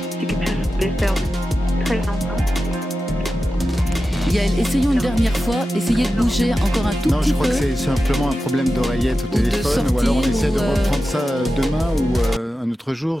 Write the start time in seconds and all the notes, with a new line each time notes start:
Already playing: F3 C4 D#4 F4 C5 G#5
0.03 snare, cabasa
0.12 closed hi-hat, cabasa
0.20 closed hi-hat
0.29 D#1, snare, closed hi-hat
0.46 snare, closed hi-hat, cabasa
0.64 kick, closed hi-hat, cabasa
0.73 closed hi-hat
0.81 F1, closed hi-hat, cabasa
0.99 F3 C4 F4, kick, snare, closed hi-hat, cabasa
1.03 snare, closed hi-hat
1.07 F3 C4 F4, snare, closed hi-hat, cabasa
1.16 snare, closed hi-hat, cabasa
1.25 kick, snare, cabasa
1.34 F3 C4 F4, snare, closed hi-hat, open hi-hat
1.42 cabasa
1.51 F1, kick, closed hi-hat, cabasa
1.69 closed hi-hat
1.81 F5
1.86 snare, closed hi-hat, cabasa
2.03 kick, snare, closed hi-hat, cabasa
2.12 snare
2.21 F1, closed hi-hat, cabasa
2.38 F3 C4 F4, kick, closed hi-hat, cabasa
2.47 F3 C4 F4, snare, cabasa
2.56 snare, closed hi-hat, cabasa
2.65 cabasa
2.73 F3 C4 F4, closed hi-hat
2.82 snare, cabasa
2.91 closed hi-hat, cabasa
2.99 closed hi-hat
3.08 D#1, closed hi-hat
3.26 snare, closed hi-hat, cabasa
3.43 kick, closed hi-hat, cabasa
3.60 C2, snare, closed hi-hat, reverse cymbal, cabasa
3.69 snare, closed hi-hat
3.73 snare, closed hi-hat
3.78 F3 C4 F4, kick, snare, closed hi-hat, cabasa
3.87 F3 C4 F4, cabasa
3.95 snare, closed hi-hat, cabasa
4.04 kick, snare, closed hi-hat, cabasa
4.13 F#1, snare, closed hi-hat
4.17 snare, closed hi-hat
4.21 snare, closed hi-hat, cabasa
4.30 F1 F4, kick, closed hi-hat, crash, cabasa
4.48 closed hi-hat, ride
4.60 G#5
4.65 snare, closed hi-hat, cabasa
4.82 kick, snare, closed hi-hat, ride, cabasa
4.91 snare
5.00 F1, closed hi-hat, cabasa
5.17 F3 C4 F4, kick, closed hi-hat, ride, cabasa
5.26 F3 C4 F4, snare, cabasa
5.35 snare, closed hi-hat, cabasa
5.44 cabasa
5.52 F3 C4 F4, closed hi-hat, ride
5.61 snare, cabasa
5.70 closed hi-hat, cabasa
5.78 closed hi-hat
5.87 D#1, snare, closed hi-hat, ride
6.05 snare, closed hi-hat, cabasa
6.22 kick, closed hi-hat, ride, cabasa
6.31 closed hi-hat
6.39 F1, closed hi-hat, cabasa
6.57 F3 C4 F4, kick, snare, closed hi-hat, ride, cabasa
6.61 snare, closed hi-hat
6.66 F3 C4 F4, snare, closed hi-hat, cabasa
6.74 snare, closed hi-hat, cabasa
6.83 kick, snare, cabasa
6.92 F3 C4 F4, snare, closed hi-hat, open hi-hat, ride
7.00 cabasa
7.09 F1, kick, closed hi-hat, cabasa
7.27 closed hi-hat, ride
7.39 F5
7.44 snare, closed hi-hat, cabasa
7.62 kick, snare, closed hi-hat, ride, cabasa
7.70 snare
7.79 F1, closed hi-hat, cabasa
7.96 F3 C4 F4, kick, snare, closed hi-hat, ride, cabasa
8.05 F3 C4 F4, snare, cabasa
8.14 snare, closed hi-hat, cabasa
8.23 cabasa
8.31 F3 C4 F4, closed hi-hat, ride
8.40 snare, cabasa
8.49 closed hi-hat, cabasa
8.57 closed hi-hat
8.66 D#1, closed hi-hat, ride
8.84 snare, closed hi-hat, cabasa
9.01 kick, closed hi-hat, ride, cabasa
9.10 closed hi-hat
9.19 closed hi-hat, cabasa
9.36 kick, closed hi-hat, ride, cabasa
9.45 snare, cabasa
9.53 snare, closed hi-hat, cabasa
9.62 kick, snare, cabasa
9.71 F1, snare, closed hi-hat, open hi-hat, ride
9.80 cabasa
9.88 F1 A#4, kick, closed hi-hat, cabasa
10.06 closed hi-hat, ride
10.18 G#5
10.23 snare, closed hi-hat, cabasa
10.41 kick, snare, closed hi-hat, ride, cabasa
10.49 snare
10.58 F1, closed hi-hat, cabasa
10.76 F3 C4 F4, kick, closed hi-hat, ride, cabasa
10.84 F3 C4 F4, snare, cabasa
10.93 snare, closed hi-hat, cabasa
11.02 cabasa
11.10 F3 C4 F4, closed hi-hat, ride
11.19 snare, cabasa
11.28 closed hi-hat, cabasa
11.37 closed hi-hat
11.45 D#1, snare, closed hi-hat, ride
11.63 snare, closed hi-hat, cabasa
11.80 kick, closed hi-hat, ride, cabasa
11.89 closed hi-hat
11.98 F1, closed hi-hat, cabasa
12.15 F3 C4 F4, kick, snare, closed hi-hat, ride, cabasa
12.19 snare, closed hi-hat
12.24 F3 C4 F4, snare, closed hi-hat, cabasa
12.32 snare, closed hi-hat, cabasa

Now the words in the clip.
C'est quelque chose que je voulais faire depuis très longtemps. Yael, essayons une dernière fois, essayez de bouger encore un tout non, petit je crois peu. que c'est simplement un problème d'oreillette au Ou téléphone, ou alors on essaie de euh, reprendre ça euh, demain ou euh, un autre jour.